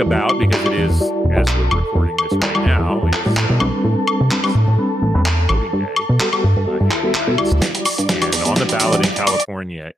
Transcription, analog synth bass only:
X:1
M:4/4
L:1/16
Q:"Swing 16ths" 1/4=127
K:Em
V:1 name="Analog synth bass" clef=bass
E,, z2 G,, z2 E,, E,, z2 E,,, B,,,3 E,,, z | E,, z2 G,, z2 E,, E,, z E,, z A,,2 B,, B,,, z | A,, z2 C, z2 A,, A,, z2 A,,, E,,3 A,,, z | G,, z2 B,, z2 G,, G,, z G,, z3 B,, D,, D,, |
E,, z2 G,, z2 E,, E,, z2 E,,, B,,,3 E,,, z |]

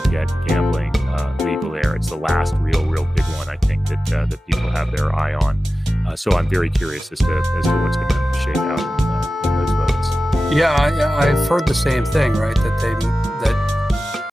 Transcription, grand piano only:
X:1
M:4/4
L:1/16
Q:1/4=67
K:Gdor
V:1 name="Grand piano"
z2 [CFA] z3 [CFA] z2 [FA] [CFA] z3 [CFA] z | z2 [DGB] z3 [DGB] z2 [GB] [DGB] z3 [DGB] z | z2 [CFA] z3 [CFA] z2 [FA] [CFA] z3 [CFA] z | z2 [DGB] z12 z |]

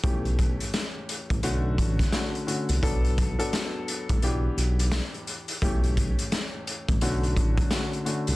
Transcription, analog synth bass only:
X:1
M:4/4
L:1/16
Q:"Swing 16ths" 1/4=86
K:Amix
V:1 name="Analog synth bass" clef=bass
B,,,4 z3 A,,, B,,,2 A,,,2 z3 =C,, | B,,,4 z3 A,,, B,,,2 B,,,3 z3 | B,,,4 z3 A,,, B,,,2 A,,,2 z3 =C,, |]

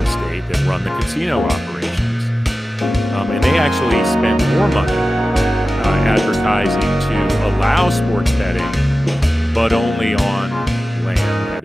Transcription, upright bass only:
X:1
M:4/4
L:1/8
Q:"Swing" 1/4=124
K:Bbm
V:1 name="Upright bass" clef=bass
B,,,2 (3D,, B,,, A,,, E,,2 F,,2 | B,,2 =A,,2 _A,, z F,,2 | E,,2 D,,2 B,,,2 A,,,2 | G,,, z F,,,2 G,,,2 A,,,2 |
B,,,2 (3C,, B,,, A,,, D,,2 E,,2 | F,,2 C,2 B,,2 A,, z |]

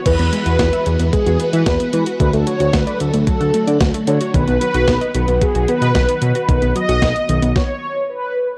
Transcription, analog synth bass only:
X:1
M:4/4
L:1/16
Q:1/4=112
K:E
V:1 name="Analog synth bass" clef=bass
E,, E,, z E,, E,, z E,, E,, z E,, z E, E,, z E, z | =D,, D,, z D,, D,, z D,, D,, z D,, z =D, D,, z D, z | B,,, B,,, z B,,, B,,, z B,,, B,,, z B,,, z B,, B,,, z B,, z | B,,, B,,, z B,,, B,,, z B,,, B,,, z8 |]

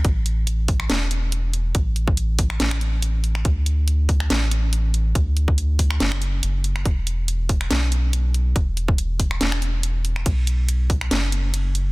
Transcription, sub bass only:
X:1
M:4/4
L:1/8
Q:"Swing 16ths" 1/4=141
K:D
V:1 name="Sub bass" clef=bass
A,,,4 E,,,4 | A,,,4 A,,,4 | D,,4 A,,,4 | D,,4 F,,,2 F,,,2 |
E,,,4 B,,,4 | E,,,4 E,,,4 | B,,,4 F,,,4 |]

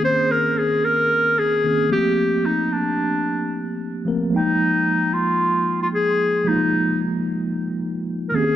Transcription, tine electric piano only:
X:1
M:4/4
L:1/8
Q:"Swing 16ths" 1/4=112
K:Fm
V:1 name="Tine electric piano"
[E,B,CDA]6 [E,B,CDA] [F,=A,B,CG]- | [F,=A,B,CG]6- [F,A,B,CG] [F,A,B,CB] | [F,A,B,Eg]8 | [F,A,B,EF]6- [F,A,B,EF] [E,B,CDGA] |]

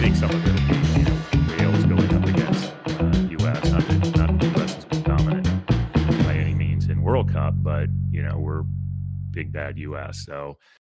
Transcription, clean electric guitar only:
X:1
M:4/4
L:1/16
Q:"Swing 16ths" 1/4=117
K:D#phr
V:1 name="Clean electric guitar" clef=bass
F,2 E,2 z C,2 C, D,2 C,2 D, E,2 D, | E, F, E, F,2 z D, E,2 z3 E,2 D, E, | D, F, E, F,2 z D, E,2 F,2 z3 D, E, | z16 |
z16 |]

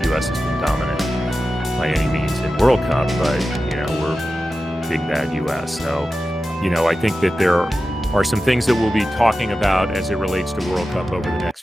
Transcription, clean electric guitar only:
X:1
M:6/8
L:1/8
Q:3/8=62
K:Em
V:1 name="Clean electric guitar"
B,, E B F B F | B,, E B F B F | E,2 B, G2 G | E,3 G B G |
D,2 A,2 c F | D,2 A, F c F |]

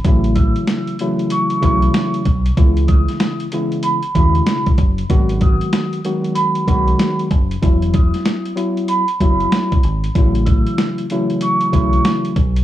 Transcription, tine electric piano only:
X:1
M:4/4
L:1/8
Q:"Swing 16ths" 1/4=95
K:Alyd
V:1 name="Tine electric piano" clef=bass
[C,E,F,A,E]3 [C,E,F,A,E]2 [C,E,F,A,E]2 z | [C,E,G,B,E]3 [C,E,G,B,E] z [B,,C,G,B,E]2 z | [D,F,G,B,F]3 [D,F,G,B,F]2 [D,F,G,B,F]2 z | [F,B,E]3 [F,B,E] z [F,B,E]2 z |
[C,E,F,A,E]3 [C,E,F,A,E]2 [C,E,F,A,E]2 z |]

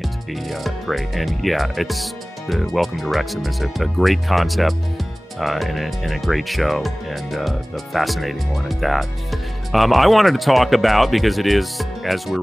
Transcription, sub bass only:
X:1
M:4/4
L:1/8
Q:1/4=97
K:B
V:1 name="Sub bass" clef=bass
B,,, z2 F,,, F,,, B,,, z2 | E,, z2 B,,, E,,4 | B,,, z2 F,,, F,,, B,,, z2 | F,,, z2 C,, F,,,4 |
B,,, z2 F,,, F,,, B,,, z2 |]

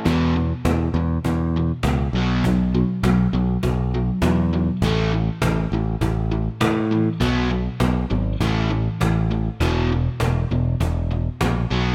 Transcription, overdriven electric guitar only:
X:1
M:4/4
L:1/8
Q:1/4=100
K:Bmix
V:1 name="Overdriven electric guitar" clef=bass
[E,,B,,E,] [E,,B,,] [E,,B,,] [E,,B,,] [E,,B,,] [E,,B,,] [E,,B,,] [B,,F,B,] | [B,,F,] [B,,F,] [B,,F,] [B,,F,] [B,,F,] [B,,F,] [B,,F,] [B,,F,] | [A,,E,A,] [A,,E,] [A,,E,] [A,,E,] [A,,E,] [A,,E,] [A,,E,] [A,,E,] | [B,,F,B,] [B,,F,] [B,,F,] [B,,F,] [A,,E,A,] [A,,E,] [A,,E,] [A,,E,] |
[E,,B,,E,] [E,,B,,] [E,,B,,] [E,,B,,] [E,,B,,] [E,,B,,] [E,,B,,] [B,,F,B,] |]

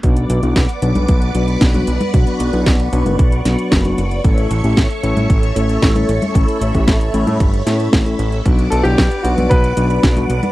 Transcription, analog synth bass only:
X:1
M:4/4
L:1/16
Q:1/4=114
K:Bm
V:1 name="Analog synth bass" clef=bass
B,,,2 B,,, B,,, B,,, z B,,, B,,, B,,,2 B,,,2 B,,,2 B,,, z | B,,, z B,,, B,,, B,,,2 B,,, F,,, B,,,2 B,,, z F,,,2 F,,,2 | A,,,2 A,,, A,,, A,,, z A,,, A,,, A,,,2 A,,,2 A,,,2 A,,, z | A,,, z A,,, A,,, A,,,2 A,,, A,, G,,,2 A,,2 A,,,2 A,,,2 |
B,,,2 B,,, B,,, B,,, z B,,, B,,, B,,,2 B,,,2 B,,,2 B,,, z |]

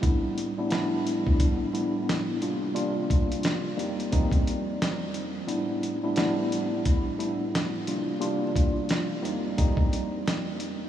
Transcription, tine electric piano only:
X:1
M:4/4
L:1/16
Q:"Swing 16ths" 1/4=88
K:Aphr
V:1 name="Tine electric piano"
[A,,G,=B,DE]3 [A,,G,B,DE] [A,,G,B,DE]6 [A,,G,B,DE]4 [C,G,_B,DF]2 | [C,G,B,DF]6 [F,,G,B,C_E]2 [F,,G,B,CE]6- [F,,G,B,CE] z | [A,,G,=B,DE]3 [A,,G,B,DE] [A,,G,B,DE]6 [A,,G,B,DE]4 [C,G,_B,DF]2 | [C,G,B,DF]6 [F,,G,B,C_E]2 [F,,G,B,CE]6- [F,,G,B,CE] z |]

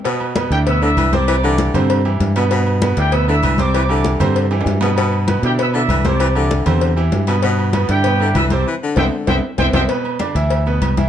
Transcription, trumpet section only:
X:1
M:4/4
L:1/8
Q:1/4=195
K:Clyd
V:1 name="Trumpet section"
z3 [Gg] [ee'] [ee']2 [dd']- | [dd']3 z4 z | z3 [Gg] [ee'] [ee']2 [dd']- | [dd']3 z4 z |
z3 [Gg] [ee'] [ee']2 [dd']- | [dd']3 z4 z | z3 [Gg]3 [ee'] [dd'] | z2 [ceg] z [ceg] z [ceg] [ceg] |
z8 |]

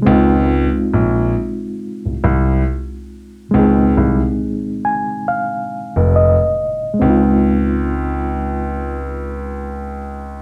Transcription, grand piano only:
X:1
M:4/4
L:1/16
Q:"Swing 16ths" 1/4=69
K:Db
V:1 name="Grand piano" clef=bass
D,,3 z B,,,2 z3 C,, C,,2 z4 | D,,2 C,, z8 F,,,2 z3 | D,,16 |]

